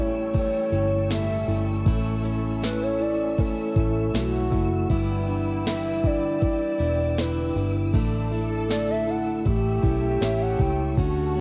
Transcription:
Already playing: fingered electric bass A1, steel-string acoustic guitar A2 E3 G3 C#4 E4, tine electric piano A3 E4, string section A4 G5 C#6 E6
0.00 soft synth lead C#5
0.34 steel-string acoustic guitar E3 G3 C#4 E4, tine electric piano A3, kick, open hi-hat
0.38 soft synth lead C#5
0.72 fingered electric bass G1, steel-string acoustic guitar G3 C#4 E4, tine electric piano E4, open hi-hat
1.10 steel-string acoustic guitar A2 E3 G3 C#4 E4, tine electric piano A3, soft synth lead E5, snare, open hi-hat
1.48 fingered electric bass G1, steel-string acoustic guitar G3 C#4 E4, tine electric piano E4, open hi-hat
1.86 fingered electric bass A1, steel-string acoustic guitar A2 E3 A3 C#4 E4, tine electric piano A3, french horn section C#4, string section E5, kick, open hi-hat
2.24 steel-string acoustic guitar A3 C#4 E4, tine electric piano E4, open hi-hat
2.62 steel-string acoustic guitar A2 E3 A3 E4, tine electric piano A3, soft synth lead B4, snare, open hi-hat
2.83 soft synth lead C#5
3.00 tine electric piano E4, soft synth lead D5, open hi-hat
3.37 steel-string acoustic guitar E3 A3 C#4 E4, tine electric piano A3, soft synth lead A4, kick, open hi-hat
3.76 fingered electric bass A1, steel-string acoustic guitar A3 C#4 E4, tine electric piano E4, kick, open hi-hat
4.14 fingered electric bass B1, steel-string acoustic guitar A2 E3 A3 C#4 E4, tine electric piano A3, french horn section F#4, snare, open hi-hat
4.51 fingered electric bass F#1, steel-string acoustic guitar A3 C#4 E4, tine electric piano E4, kick, open hi-hat
4.89 fingered electric bass G1, steel-string acoustic guitar G2 D3 E3 G3 B3 E4, tine electric piano G3, french horn section E4, string section B4 G5 D6, kick, open hi-hat
5.27 steel-string acoustic guitar E3 G3 B3 E4, tine electric piano D4, open hi-hat
5.65 steel-string acoustic guitar G2 D3 E3 G3 B3 E4, tine electric piano E4, soft synth lead E5, snare, open hi-hat
6.04 tine electric piano D4, soft synth lead D5, kick, open hi-hat
6.41 steel-string acoustic guitar E3 G3 B3 E4, tine electric piano E4, soft synth lead D5, kick, open hi-hat
6.79 fingered electric bass E1, steel-string acoustic guitar E3 G3 B3 E4, tine electric piano D4, open hi-hat
7.17 steel-string acoustic guitar G2 D3 E3 G3 B3 E4, tine electric piano E4, soft synth lead B4, snare, open hi-hat
7.55 fingered electric bass G1, steel-string acoustic guitar E3 G3 B3 E4, tine electric piano D4, open hi-hat
7.93 fingered electric bass A1, steel-string acoustic guitar A2 D3 A3 D4 E4, tine electric piano A3, french horn section A4, string section A4 E5, kick, open hi-hat
8.31 steel-string acoustic guitar A3 D4 E4, tine electric piano E4, open hi-hat
8.69 steel-string acoustic guitar A2 D3 A3 D4 E4, tine electric piano A3, soft synth lead D5, snare, open hi-hat
8.91 soft synth lead E5
9.07 tine electric piano E4, soft synth lead F#5, open hi-hat
9.45 fingered electric bass A1, steel-string acoustic guitar E3 A3 C#4 E4, tine electric piano A3, french horn section G4, string section A4 C#6, kick, open hi-hat
9.83 fingered electric bass B1, steel-string acoustic guitar A3 C#4 E4, tine electric piano E4, kick, open hi-hat
10.21 fingered electric bass A1, steel-string acoustic guitar A2 E3 A3 C#4 E4, tine electric piano C#5, soft synth lead E5, snare, open hi-hat
10.42 soft synth lead F#5
10.59 fingered electric bass C#2, steel-string acoustic guitar A3 C#4 E4, tine electric piano E4, soft synth lead G5, kick, open hi-hat
10.97 fingered electric bass D2, steel-string acoustic guitar D3 A3 C#4 F#4, tine electric piano D4, french horn section F#4, string section F#5 A5, kick, open hi-hat
11.35 tine electric piano A3, steel-string acoustic guitar C#4 F#4, open hi-hat

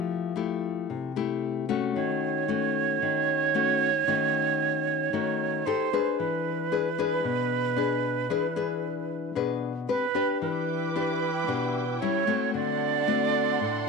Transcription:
Already playing: nylon-string guitar F3 A3 E4 G4
0.36 nylon-string guitar A3 E4 G4
0.90 nylon-string guitar C3
1.16 nylon-string guitar A3 E4 G4
1.69 nylon-string guitar A3 C#4 F#4
1.95 nylon-string guitar D#3, flute C#5
2.48 nylon-string guitar A3 C#4 F#4
3.02 nylon-string guitar D#3
3.54 nylon-string guitar A3 C#4 F#4
4.08 nylon-string guitar D#3 A3 C#4 F#4
5.13 nylon-string guitar D#3 A3 C#4 F#4
5.66 nylon-string guitar D#4 G4 A4, flute C5
5.93 nylon-string guitar D4 G#4 B4
6.19 nylon-string guitar E3, flute B4
6.72 nylon-string guitar D4 G#4 B4
6.98 nylon-string guitar D4 G#4 B4
7.24 nylon-string guitar B2
7.76 nylon-string guitar D4 G#4 B4
8.30 nylon-string guitar E3 D4 G#4 B4
8.56 nylon-string guitar D4 G#4 B4
9.35 nylon-string guitar B2 D4 G#4 B4
9.88 nylon-string guitar C4 G4 B4, flute B4
10.15 nylon-string guitar D4 G4 B4
10.42 nylon-string guitar E3, string section E4 B4 G5 D6, flute B4
10.95 nylon-string guitar D4 G4 B4
11.48 nylon-string guitar B2 D4 G4 B4
12.00 nylon-string guitar G3 C#4 E4, string section A4 C#6, flute C#5
12.27 nylon-string guitar A3 C4 F#4
12.53 nylon-string guitar D3, string section D4 A4 F#5 C6, flute D5
13.07 nylon-string guitar A3 C4 F#4
13.60 nylon-string guitar A2

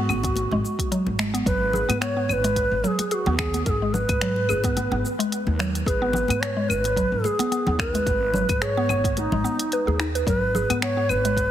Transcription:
Already playing: upright bass G#2, native american-style wooden flute F#4
0.09 upright bass G#1, synth pluck B3, claves, shaker
0.23 synth pluck B3, kick, closed hi-hat, muted conga, shaker
0.36 closed hi-hat, high conga, shaker
0.51 upright bass G#1, synth pluck G#3, low conga
0.65 high conga, shaker
0.79 kick, closed hi-hat, shaker
0.92 synth pluck F#3, closed hi-hat, shaker
1.06 upright bass G#1, high conga
1.19 synth pluck G#3, finger snap, muted conga, high conga, shaker
1.34 synth pluck B3, closed hi-hat, shaker
1.46 upright bass G#1, synth pluck F#3, native american-style wooden flute B4, kick, closed hi-hat, shaker
1.73 synth pluck G#4, low conga, shaker
1.89 upright bass G#2, synth pluck B3, closed hi-hat, high conga, claves, shaker
2.01 synth pluck B3, native american-style wooden flute C#5, finger snap, closed hi-hat, shaker
2.17 synth pluck B3
2.29 upright bass G#1, native american-style wooden flute C#5, claves, shaker
2.33 native american-style wooden flute B4
2.44 synth pluck G#3, closed hi-hat, muted conga, shaker
2.56 kick, closed hi-hat, shaker
2.72 upright bass G#1
2.83 synth pluck F#3, native american-style wooden flute A#4, muted conga, high conga, shaker
2.88 native american-style wooden flute G#4
2.99 closed hi-hat, muted conga, shaker
3.10 native american-style wooden flute F#4 G#4, synth pluck G#4, closed hi-hat, shaker
3.26 upright bass D#2, synth pluck B3, low conga
3.38 synth pluck B3, native american-style wooden flute G#4, finger snap, kick, claves, shaker
3.54 synth pluck B3, closed hi-hat, high conga, shaker
3.65 upright bass G#1, native american-style wooden flute A#4, kick, closed hi-hat, shaker
3.70 native american-style wooden flute G#4
3.82 synth pluck G#3
3.93 native american-style wooden flute B4, low conga, shaker
4.09 upright bass G#2, kick, closed hi-hat, high conga, claves, shaker
4.21 synth pluck F#3, finger snap, closed hi-hat, shaker
4.36 muted conga
4.49 upright bass G#1, synth pluck G#4, claves, shaker
4.64 synth pluck B3, kick, closed hi-hat, muted conga, shaker
4.77 synth pluck B3, closed hi-hat, high conga, shaker
4.91 upright bass G#1, synth pluck B3, low conga
5.05 high conga, shaker
5.19 synth pluck G#3, closed hi-hat, shaker
5.32 closed hi-hat, shaker
5.47 upright bass D#2, high conga
5.59 synth pluck F#3, finger snap, muted conga, shaker
5.75 closed hi-hat, shaker
5.86 upright bass G#1, synth pluck G#4, native american-style wooden flute B4, kick, closed hi-hat, shaker
6.02 synth pluck B3
6.13 synth pluck B3, low conga, shaker
6.28 upright bass G#2, synth pluck B3, closed hi-hat, high conga, claves, shaker
6.41 native american-style wooden flute C#5, finger snap, closed hi-hat, shaker
6.57 synth pluck G#3
6.69 upright bass G#1, native american-style wooden flute B4, claves, shaker
6.84 closed hi-hat, muted conga, shaker
6.96 synth pluck F#3, kick, closed hi-hat, shaker
7.12 upright bass G#1
7.24 native american-style wooden flute G#4, synth pluck G#4, muted conga, high conga, shaker
7.39 synth pluck B3, closed hi-hat, muted conga, shaker
7.52 synth pluck B3, closed hi-hat, shaker
7.67 upright bass D#2, synth pluck B3, low conga
7.79 native american-style wooden flute A#4, finger snap, kick, claves, shaker
7.92 synth pluck G#3, native american-style wooden flute B4, closed hi-hat, high conga, shaker
8.06 upright bass G#1, kick, closed hi-hat, shaker
8.34 synth pluck F#3, low conga, shaker
8.49 upright bass G#2, kick, closed hi-hat, high conga, claves, shaker
8.62 synth pluck G#4, native american-style wooden flute C#5, finger snap, closed hi-hat, shaker
8.77 synth pluck B3, muted conga
8.89 upright bass G#1, synth pluck B3, claves, shaker
9.04 synth pluck B3, kick, closed hi-hat, muted conga, shaker
9.17 native american-style wooden flute D#4, closed hi-hat, high conga, shaker
9.32 upright bass G#1, synth pluck G#3, low conga
9.44 synth pluck B3, high conga, shaker
9.59 closed hi-hat, shaker
9.72 synth pluck B4, closed hi-hat, shaker
9.87 upright bass D#2, synth pluck G#4, high conga
10.00 synth pluck D#4, finger snap, muted conga, shaker
10.15 synth pluck B4, closed hi-hat, shaker
10.27 upright bass G#1, synth pluck F#3, native american-style wooden flute B4, kick, closed hi-hat, shaker
10.55 synth pluck G#4, low conga, shaker
10.70 upright bass G#2, synth pluck B3, closed hi-hat, high conga, claves, shaker
10.82 synth pluck B3, native american-style wooden flute C#5, finger snap, closed hi-hat, shaker
10.97 synth pluck B3
11.09 upright bass G#1, native american-style wooden flute B4, claves, shaker
11.25 synth pluck G#3, closed hi-hat, muted conga, shaker
11.37 kick, closed hi-hat, shaker

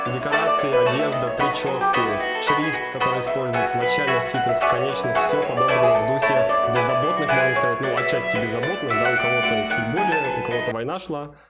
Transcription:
0.05 upright bass D2, steel-string acoustic guitar D3 C#5
0.20 steel-string acoustic guitar E4
0.31 steel-string acoustic guitar D3 A3 D4 F#4 A4, mandolin A3 F#4 D5 A5
0.47 steel-string acoustic guitar D5
0.58 upright bass A1, steel-string acoustic guitar A2 C#5
0.73 steel-string acoustic guitar B4
0.85 steel-string acoustic guitar D3 A3 D4 F#4 C#5, mandolin A3 F#4 D5 A5
0.99 steel-string acoustic guitar E5
1.11 upright bass D#2, steel-string acoustic guitar D#3 D#5
1.27 steel-string acoustic guitar C#5
1.39 steel-string acoustic guitar F#3 B3 D#4 B4, mandolin B3 F#4 D#5 B5
1.53 steel-string acoustic guitar A4
1.66 upright bass B2, steel-string acoustic guitar F#3 G#4
1.81 steel-string acoustic guitar G4
1.93 steel-string acoustic guitar F#3 B3 D#4 F#4 B4, mandolin B3 F#4 D#5 B5
2.08 steel-string acoustic guitar D#4 E4 B4
2.20 upright bass D#2, steel-string acoustic guitar D#3, fiddle F#4
2.35 fiddle A4
2.46 steel-string acoustic guitar F#3 B3 D#4 B4, mandolin B3 F#4 D#5 B5, fiddle B4
2.60 steel-string acoustic guitar D#4 B4, fiddle G#4
2.73 upright bass B2, steel-string acoustic guitar F#3, fiddle F#4
3.00 steel-string acoustic guitar F#3 B3 D#4 B4 F#5, mandolin B3 F#4 D#5 B5
3.15 steel-string acoustic guitar D#5
3.26 upright bass E2, steel-string acoustic guitar E2 E5
3.53 steel-string acoustic guitar E3 G#3 B3 F#4 F#5, mandolin B3 F#4 E5 G#5
3.80 upright bass B1, steel-string acoustic guitar B2, fiddle B4
4.07 steel-string acoustic guitar E3 G#3 B3 F#4, mandolin B3 F#4 E5 G#5, fiddle F#4
4.34 upright bass E2, steel-string acoustic guitar E2 F#5
4.49 steel-string acoustic guitar E5
4.61 steel-string acoustic guitar E3 G#3 B3 F#4 D5, mandolin B3 F#4 E5 G#5
4.76 steel-string acoustic guitar C#5
4.88 upright bass B1, steel-string acoustic guitar F#2 B4
5.03 steel-string acoustic guitar E4
5.15 steel-string acoustic guitar G#2 G#4, mandolin B3 F#4 E5 G#5
5.29 steel-string acoustic guitar B4
5.42 upright bass A1, steel-string acoustic guitar A2 C#5
5.57 steel-string acoustic guitar D5
5.68 steel-string acoustic guitar E3 A3 C#4 E4 B4, mandolin A3 E4 C#5 A5
5.83 steel-string acoustic guitar G#4
5.95 upright bass G#1, steel-string acoustic guitar E2 A4
6.22 upright bass F#1, steel-string acoustic guitar E3 A3 C#4 E4, mandolin A3 E4 C#5 A5
6.36 steel-string acoustic guitar C#4 E4 C#5
6.48 upright bass E1, steel-string acoustic guitar E2 D5
6.63 steel-string acoustic guitar F#4
6.74 steel-string acoustic guitar E3 G#3 B3 E4 B4, mandolin B3 E4 B4 G#5
6.89 steel-string acoustic guitar B3 E4 D5
7.02 upright bass B1, steel-string acoustic guitar B2
7.17 fiddle F#4
7.28 steel-string acoustic guitar E3 G#3 B3 E4, mandolin B3 E4 B4 G#5, fiddle G#4
7.43 steel-string acoustic guitar B3 E4
7.55 upright bass E2, steel-string acoustic guitar E2, mandolin C#5
7.82 upright bass A1, steel-string acoustic guitar E3 G#3 B3 F#4, mandolin D5
7.97 mandolin E5
8.09 upright bass B1, steel-string acoustic guitar B2, fiddle B4
8.23 fiddle E5
8.35 upright bass C#2, steel-string acoustic guitar E3 G#3 B3 F#4, fiddle B4
8.63 upright bass D2, steel-string acoustic guitar D3, mandolin D5
8.88 steel-string acoustic guitar D3 A3 D4 F#4, mandolin E5
9.05 mandolin F#5
9.16 upright bass C#2, steel-string acoustic guitar A2, fiddle D5
9.42 upright bass D2, steel-string acoustic guitar D3 A3 D4 F#4, fiddle F#5
9.69 upright bass D#2, steel-string acoustic guitar D#3, mandolin F#5
9.96 steel-string acoustic guitar F#3 B3 D#4 B4, mandolin G#5
10.11 steel-string acoustic guitar D#4 B4, mandolin A5
10.24 upright bass B2, steel-string acoustic guitar F#3, fiddle B4
10.51 steel-string acoustic guitar F#3 B3 D#4 B4, fiddle D#5

